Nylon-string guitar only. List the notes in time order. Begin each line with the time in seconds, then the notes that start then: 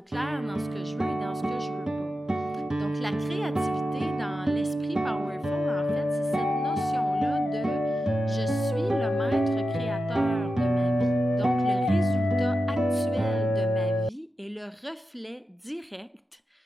0.12 D3
0.55 A3
1.00 A3 F#4
1.43 A3 F#4
1.86 D4
2.29 A3 F#4
2.70 D3
3.12 A3
3.55 A3 F#4
4.00 A3 F#4
4.46 D4
4.95 A3 F#4
5.43 D3
5.89 A3
6.33 A3 F#4
6.76 A3 F#4
7.21 D4
7.64 A3 F#4
8.06 A2
8.48 C#4
8.90 C#4 G4
9.32 C#4 G4
9.74 E3
10.15 C#4 G4
10.57 B2
11.00 B3
11.44 B3 F#4
11.88 G2
12.31 B3
12.76 B3 E4
13.17 A2 A3 E4